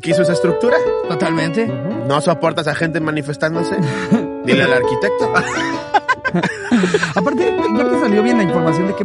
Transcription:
0, 0, Header, 1, 2, 480
1, 0, Start_track
1, 0, Tempo, 547945
1, 1190, Time_signature, 4, 2, 24, 8
1, 7900, End_track
2, 0, Start_track
2, 0, Title_t, "Steel-string acoustic guitar"
2, 0, Program_c, 0, 25
2, 0, Note_on_c, 0, 50, 72
2, 35, Note_on_c, 0, 66, 48
2, 95, Note_on_c, 0, 74, 99
2, 185, Note_off_c, 0, 50, 0
2, 206, Note_on_c, 0, 50, 79
2, 255, Note_off_c, 0, 74, 0
2, 255, Note_on_c, 0, 71, 99
2, 384, Note_off_c, 0, 66, 0
2, 402, Note_off_c, 0, 71, 0
2, 433, Note_on_c, 0, 69, 84
2, 571, Note_off_c, 0, 69, 0
2, 596, Note_on_c, 0, 71, 90
2, 662, Note_off_c, 0, 50, 0
2, 696, Note_on_c, 0, 50, 71
2, 733, Note_off_c, 0, 71, 0
2, 754, Note_on_c, 0, 69, 94
2, 892, Note_off_c, 0, 69, 0
2, 907, Note_on_c, 0, 66, 87
2, 1049, Note_off_c, 0, 66, 0
2, 1063, Note_on_c, 0, 64, 90
2, 1147, Note_off_c, 0, 50, 0
2, 1175, Note_on_c, 0, 45, 72
2, 1206, Note_on_c, 0, 61, 98
2, 1207, Note_off_c, 0, 64, 0
2, 1475, Note_on_c, 0, 55, 48
2, 1627, Note_off_c, 0, 45, 0
2, 1668, Note_on_c, 0, 45, 81
2, 1669, Note_off_c, 0, 55, 0
2, 1673, Note_on_c, 0, 55, 51
2, 1960, Note_off_c, 0, 55, 0
2, 1964, Note_on_c, 0, 55, 48
2, 2114, Note_off_c, 0, 45, 0
2, 2148, Note_on_c, 0, 45, 77
2, 2160, Note_off_c, 0, 61, 0
2, 2454, Note_on_c, 0, 61, 48
2, 2594, Note_off_c, 0, 45, 0
2, 2635, Note_on_c, 0, 45, 73
2, 3078, Note_off_c, 0, 45, 0
2, 3093, Note_off_c, 0, 61, 0
2, 3093, Note_on_c, 0, 45, 76
2, 3104, Note_off_c, 0, 55, 0
2, 3107, Note_on_c, 0, 61, 53
2, 3108, Note_on_c, 0, 64, 53
2, 3113, Note_on_c, 0, 69, 52
2, 3406, Note_off_c, 0, 64, 0
2, 3416, Note_on_c, 0, 64, 50
2, 3547, Note_off_c, 0, 45, 0
2, 3586, Note_on_c, 0, 45, 72
2, 3587, Note_off_c, 0, 61, 0
2, 3598, Note_on_c, 0, 61, 50
2, 3877, Note_off_c, 0, 64, 0
2, 3888, Note_on_c, 0, 64, 49
2, 3934, Note_off_c, 0, 69, 0
2, 3938, Note_on_c, 0, 72, 100
2, 4033, Note_off_c, 0, 45, 0
2, 4061, Note_on_c, 0, 45, 73
2, 4075, Note_off_c, 0, 72, 0
2, 4078, Note_on_c, 0, 71, 94
2, 4231, Note_off_c, 0, 71, 0
2, 4234, Note_on_c, 0, 69, 90
2, 4390, Note_off_c, 0, 69, 0
2, 4393, Note_on_c, 0, 71, 92
2, 4511, Note_off_c, 0, 45, 0
2, 4552, Note_off_c, 0, 71, 0
2, 4553, Note_on_c, 0, 47, 61
2, 4555, Note_on_c, 0, 69, 90
2, 4714, Note_off_c, 0, 69, 0
2, 4724, Note_off_c, 0, 64, 0
2, 4724, Note_on_c, 0, 66, 85
2, 4841, Note_off_c, 0, 47, 0
2, 4845, Note_on_c, 0, 49, 70
2, 4871, Note_on_c, 0, 64, 88
2, 4878, Note_off_c, 0, 66, 0
2, 5018, Note_on_c, 0, 50, 76
2, 5024, Note_off_c, 0, 61, 0
2, 5024, Note_on_c, 0, 62, 112
2, 5030, Note_off_c, 0, 49, 0
2, 5032, Note_off_c, 0, 64, 0
2, 5469, Note_off_c, 0, 50, 0
2, 5499, Note_on_c, 0, 50, 76
2, 5948, Note_off_c, 0, 50, 0
2, 5987, Note_off_c, 0, 62, 0
2, 5995, Note_on_c, 0, 50, 80
2, 6288, Note_on_c, 0, 69, 49
2, 6436, Note_off_c, 0, 50, 0
2, 6462, Note_on_c, 0, 50, 68
2, 6488, Note_on_c, 0, 66, 108
2, 6636, Note_off_c, 0, 69, 0
2, 6639, Note_off_c, 0, 66, 0
2, 6640, Note_on_c, 0, 64, 88
2, 6787, Note_on_c, 0, 59, 98
2, 6795, Note_off_c, 0, 64, 0
2, 6909, Note_off_c, 0, 50, 0
2, 6947, Note_on_c, 0, 50, 75
2, 6948, Note_off_c, 0, 59, 0
2, 6948, Note_on_c, 0, 64, 94
2, 7107, Note_on_c, 0, 66, 100
2, 7108, Note_off_c, 0, 64, 0
2, 7248, Note_on_c, 0, 62, 47
2, 7268, Note_off_c, 0, 66, 0
2, 7280, Note_on_c, 0, 64, 102
2, 7391, Note_off_c, 0, 50, 0
2, 7431, Note_on_c, 0, 50, 78
2, 7434, Note_off_c, 0, 64, 0
2, 7434, Note_on_c, 0, 59, 98
2, 7590, Note_off_c, 0, 59, 0
2, 7596, Note_on_c, 0, 64, 111
2, 7713, Note_off_c, 0, 62, 0
2, 7723, Note_on_c, 0, 62, 50
2, 7752, Note_off_c, 0, 64, 0
2, 7755, Note_on_c, 0, 66, 110
2, 7873, Note_off_c, 0, 50, 0
2, 7900, Note_off_c, 0, 62, 0
2, 7900, Note_off_c, 0, 66, 0
2, 7900, End_track
0, 0, End_of_file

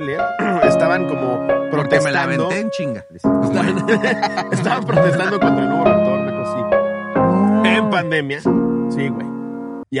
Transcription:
0, 0, Header, 1, 2, 480
1, 0, Start_track
1, 0, Key_signature, -5, "major"
1, 0, Tempo, 868307
1, 353, Time_signature, 6, 3, 24, 8
1, 5435, End_track
2, 0, Start_track
2, 0, Title_t, "Felt piano"
2, 0, Program_c, 0, 0
2, 0, Note_on_c, 0, 73, 79
2, 104, Note_on_c, 0, 77, 89
2, 118, Note_off_c, 0, 73, 0
2, 344, Note_on_c, 0, 75, 89
2, 348, Note_on_c, 0, 49, 51
2, 350, Note_on_c, 0, 53, 45
2, 355, Note_on_c, 0, 61, 60
2, 356, Note_off_c, 0, 77, 0
2, 824, Note_on_c, 0, 73, 79
2, 844, Note_off_c, 0, 75, 0
2, 1050, Note_off_c, 0, 49, 0
2, 1051, Note_off_c, 0, 53, 0
2, 1053, Note_off_c, 0, 61, 0
2, 1055, Note_off_c, 0, 73, 0
2, 1064, Note_on_c, 0, 73, 75
2, 1588, Note_off_c, 0, 73, 0
2, 1790, Note_on_c, 0, 42, 53
2, 1793, Note_on_c, 0, 49, 50
2, 1797, Note_on_c, 0, 56, 54
2, 2745, Note_on_c, 0, 73, 84
2, 2973, Note_off_c, 0, 73, 0
2, 2984, Note_off_c, 0, 42, 0
2, 2985, Note_off_c, 0, 49, 0
2, 2989, Note_off_c, 0, 56, 0
2, 2992, Note_on_c, 0, 42, 48
2, 2993, Note_on_c, 0, 49, 44
2, 2993, Note_on_c, 0, 77, 99
2, 2997, Note_on_c, 0, 56, 52
2, 3212, Note_off_c, 0, 42, 0
2, 3213, Note_off_c, 0, 49, 0
2, 3214, Note_off_c, 0, 56, 0
2, 3232, Note_on_c, 0, 44, 50
2, 3236, Note_on_c, 0, 53, 47
2, 3237, Note_on_c, 0, 75, 89
2, 3239, Note_on_c, 0, 56, 57
2, 3242, Note_off_c, 0, 77, 0
2, 3694, Note_off_c, 0, 75, 0
2, 3714, Note_on_c, 0, 73, 82
2, 3932, Note_off_c, 0, 44, 0
2, 3934, Note_off_c, 0, 53, 0
2, 3935, Note_off_c, 0, 56, 0
2, 3938, Note_off_c, 0, 73, 0
2, 3953, Note_on_c, 0, 44, 57
2, 3955, Note_on_c, 0, 51, 49
2, 3956, Note_on_c, 0, 72, 74
2, 3960, Note_on_c, 0, 60, 59
2, 4274, Note_off_c, 0, 44, 0
2, 4275, Note_off_c, 0, 51, 0
2, 4277, Note_off_c, 0, 60, 0
2, 4474, Note_off_c, 0, 72, 0
2, 4672, Note_on_c, 0, 49, 52
2, 4676, Note_on_c, 0, 53, 47
2, 4679, Note_on_c, 0, 58, 56
2, 5435, Note_off_c, 0, 49, 0
2, 5435, Note_off_c, 0, 53, 0
2, 5435, Note_off_c, 0, 58, 0
2, 5435, End_track
0, 0, End_of_file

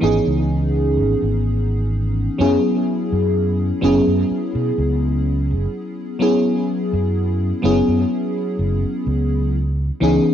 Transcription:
0, 0, Header, 1, 4, 480
1, 0, Start_track
1, 0, Tempo, 952381
1, 1210, Time_signature, 4, 2, 24, 8
1, 5210, End_track
2, 0, Start_track
2, 0, Title_t, "FM electric piano"
2, 0, Program_c, 0, 5
2, 0, Control_c, 0, 64, 127
2, 0, Note_on_c, 0, 52, 94
2, 0, Note_on_c, 0, 59, 83
2, 0, Note_on_c, 0, 61, 87
2, 0, Note_on_c, 0, 63, 87
2, 0, Note_on_c, 0, 68, 106
2, 2, Note_off_c, 0, 52, 0
2, 2, Note_on_c, 0, 52, 89
2, 5, Note_off_c, 0, 59, 0
2, 5, Note_on_c, 0, 59, 84
2, 9, Note_off_c, 0, 61, 0
2, 9, Note_on_c, 0, 61, 83
2, 12, Note_off_c, 0, 63, 0
2, 12, Note_on_c, 0, 63, 82
2, 17, Note_off_c, 0, 68, 0
2, 17, Note_on_c, 0, 68, 101
2, 1178, Note_off_c, 0, 52, 0
2, 1180, Note_off_c, 0, 59, 0
2, 1182, Note_off_c, 0, 61, 0
2, 1183, Note_off_c, 0, 63, 0
2, 1186, Note_off_c, 0, 68, 0
2, 1201, Note_on_c, 0, 54, 92
2, 1204, Note_on_c, 0, 59, 84
2, 1210, Note_on_c, 0, 61, 86
2, 1213, Note_on_c, 0, 64, 84
2, 1216, Note_on_c, 0, 68, 103
2, 1217, Control_c, 0, 64, 0
2, 1301, Control_c, 0, 64, 127
2, 1898, Note_off_c, 0, 54, 0
2, 1899, Note_off_c, 0, 59, 0
2, 1902, Note_off_c, 0, 61, 0
2, 1903, Note_off_c, 0, 64, 0
2, 1905, Note_off_c, 0, 68, 0
2, 1921, Note_on_c, 0, 54, 94
2, 1925, Note_on_c, 0, 59, 82
2, 1928, Note_on_c, 0, 61, 84
2, 1933, Note_on_c, 0, 64, 81
2, 1936, Note_on_c, 0, 68, 102
2, 3098, Note_off_c, 0, 54, 0
2, 3099, Note_off_c, 0, 59, 0
2, 3101, Note_off_c, 0, 61, 0
2, 3104, Note_off_c, 0, 64, 0
2, 3105, Note_off_c, 0, 68, 0
2, 3121, Note_on_c, 0, 54, 92
2, 3125, Note_on_c, 0, 59, 84
2, 3128, Note_on_c, 0, 61, 85
2, 3132, Note_on_c, 0, 64, 85
2, 3136, Note_on_c, 0, 68, 103
2, 3817, Note_off_c, 0, 54, 0
2, 3820, Note_off_c, 0, 59, 0
2, 3821, Note_off_c, 0, 61, 0
2, 3823, Note_off_c, 0, 64, 0
2, 3825, Note_off_c, 0, 68, 0
2, 3841, Note_on_c, 0, 54, 92
2, 3846, Note_on_c, 0, 59, 87
2, 3850, Note_on_c, 0, 61, 87
2, 3853, Note_on_c, 0, 64, 87
2, 3857, Note_on_c, 0, 68, 103
2, 4792, Note_off_c, 0, 54, 0
2, 4794, Note_off_c, 0, 59, 0
2, 4796, Note_off_c, 0, 61, 0
2, 4798, Note_off_c, 0, 64, 0
2, 4800, Note_off_c, 0, 68, 0
2, 4816, Control_c, 0, 64, 0
2, 4891, Control_c, 0, 64, 127
2, 5042, Note_on_c, 0, 52, 95
2, 5046, Note_on_c, 0, 59, 87
2, 5050, Note_on_c, 0, 61, 86
2, 5053, Note_on_c, 0, 63, 87
2, 5058, Note_on_c, 0, 68, 101
2, 5210, Note_off_c, 0, 52, 0
2, 5210, Note_off_c, 0, 59, 0
2, 5210, Note_off_c, 0, 61, 0
2, 5210, Note_off_c, 0, 63, 0
2, 5210, Note_off_c, 0, 68, 0
2, 5210, End_track
3, 0, Start_track
3, 0, Title_t, "Fretless electric bass"
3, 0, Program_c, 1, 35
3, 11, Note_on_c, 1, 32, 96
3, 92, Note_off_c, 1, 32, 0
3, 136, Note_on_c, 1, 37, 96
3, 491, Note_on_c, 1, 32, 93
3, 498, Note_off_c, 1, 37, 0
3, 572, Note_off_c, 1, 32, 0
3, 616, Note_on_c, 1, 32, 82
3, 1147, Note_off_c, 1, 32, 0
3, 1209, Note_on_c, 1, 42, 101
3, 1291, Note_off_c, 1, 42, 0
3, 1574, Note_on_c, 1, 42, 85
3, 1866, Note_off_c, 1, 42, 0
3, 1929, Note_on_c, 1, 30, 98
3, 2011, Note_off_c, 1, 30, 0
3, 2053, Note_on_c, 1, 42, 95
3, 2130, Note_off_c, 1, 42, 0
3, 2294, Note_on_c, 1, 47, 93
3, 2370, Note_off_c, 1, 47, 0
3, 2410, Note_on_c, 1, 37, 88
3, 2776, Note_on_c, 1, 30, 89
3, 2783, Note_off_c, 1, 37, 0
3, 2851, Note_off_c, 1, 30, 0
3, 3495, Note_on_c, 1, 42, 83
3, 3787, Note_off_c, 1, 42, 0
3, 3849, Note_on_c, 1, 30, 97
3, 3931, Note_off_c, 1, 30, 0
3, 3973, Note_on_c, 1, 42, 96
3, 4049, Note_off_c, 1, 42, 0
3, 4329, Note_on_c, 1, 30, 83
3, 4451, Note_off_c, 1, 30, 0
3, 4570, Note_on_c, 1, 37, 80
3, 4986, Note_off_c, 1, 37, 0
3, 5049, Note_on_c, 1, 37, 100
3, 5131, Note_off_c, 1, 37, 0
3, 5210, End_track
4, 0, Start_track
4, 0, Title_t, "Muted fretless electric bass strokes"
4, 2171, Note_on_c, 9, 29, 44
4, 2222, Note_off_c, 9, 29, 0
4, 4454, Note_on_c, 9, 29, 44
4, 4504, Note_off_c, 9, 29, 0
4, 5210, End_track
0, 0, End_of_file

